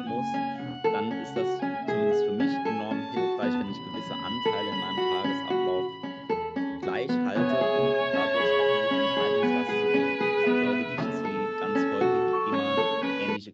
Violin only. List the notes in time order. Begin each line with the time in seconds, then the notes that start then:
0.06 G#5
0.58 F#5
1.08 F#5
1.59 G#5
1.85 E5
2.11 F#5
2.51 G#5
2.88 A5
3.54 A5
3.65 B5
7.35 G#5
8.13 A5
8.38 B5
8.89 B5
9.40 G#5
9.66 F#5
9.93 G#5
10.44 E5
10.72 E5